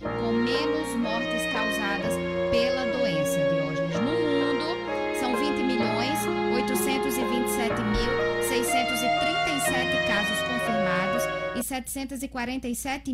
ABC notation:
X:1
M:4/4
L:1/8
Q:1/4=62
K:Bbm
V:1 name="Violin section"
B2 e2 d4 | B2 A6 | B2 f2 e2 d2 |]
V:2 name="Grand piano"
B,,, c d c F,, d d d | B,,, c d c B,,, F G, c | B,,, e f e F,, e f e |]
V:3 name="Ambient pad"
[F,FB]8 | [A,FA]8 | [E,ef]8 |]
V:4 name="Cello"
F D E D F2 D2 | F2 E F E F3 | G F E G F G3 |]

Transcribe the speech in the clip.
com menos mortes causadas pela doença, Diógenes. No mundo, são 20 milhões 827 mil 637 casos confirmados e 747